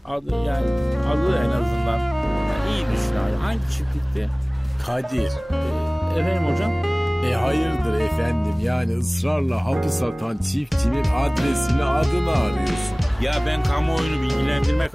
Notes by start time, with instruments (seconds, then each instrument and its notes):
0.29 fingered electric bass A#1, tenor saxophone A#3
0.50 tenor saxophone C4
0.59 grand piano A#2 G#3 A#3 F4 C5
0.79 fingered electric bass C2
0.96 tenor saxophone C#4
1.24 grand piano C#3 G#3 A#3 C4 F4
1.61 tenor saxophone F4
2.13 tenor saxophone D#4
2.22 fingered electric bass G#1, grand piano C#3 G#3 A#3 C4
2.27 grand piano F4
2.57 fingered electric bass G#1, tenor saxophone C#4
2.77 tenor saxophone C4
2.88 fingered electric bass A#1, grand piano C#3 G#3 A#3 C4 F4
3.41 fingered electric bass C2
5.04 grand piano D#5
5.17 fingered electric bass C#2, grand piano C#5
5.36 grand piano C5
5.50 fingered electric bass D#2, tenor saxophone C#4
5.71 tenor saxophone D#4
6.01 fingered electric bass F2
6.19 tenor saxophone F4
6.46 grand piano D#3 F3 A#3 C#4 F4
6.84 tenor saxophone G#4
7.35 tenor saxophone F#4
7.45 fingered electric bass C#2, grand piano D#3 F#3 A#3 C#4 F4
7.78 fingered electric bass C#2, tenor saxophone F4
8.00 tenor saxophone D#4
8.11 fingered electric bass D#2
8.62 fingered electric bass F2
9.72 grand piano D#3 A#3 C#4 F#4
9.76 grand piano G#4
10.40 fingered electric bass F#2
10.72 fingered electric bass A#1, tenor saxophone C#4, kick, closed hi-hat
10.93 tenor saxophone D#4
11.04 kick, closed hi-hat
11.23 fingered electric bass C2
11.36 grand piano G#3 A#3 C4 C#4 D#4, snare, closed hi-hat
11.40 tenor saxophone F4
11.46 grand piano F4
11.69 kick, closed hi-hat
12.02 tenor saxophone G#4, kick, closed hi-hat
12.33 grand piano G#3 A#3 C4 C#4 F4, kick, closed hi-hat
12.56 tenor saxophone F#4
12.67 fingered electric bass G#1, snare, closed hi-hat
12.99 fingered electric bass G#1, kick, closed hi-hat
13.33 fingered electric bass A#1, tenor saxophone F4, closed hi-hat
13.54 tenor saxophone F#4
13.65 kick, closed hi-hat
13.84 fingered electric bass C2
13.97 tenor saxophone G#4, snare, closed hi-hat
14.29 grand piano C#3 G#3 A#3 C4 F4, closed hi-hat
14.63 tenor saxophone C5, kick, closed hi-hat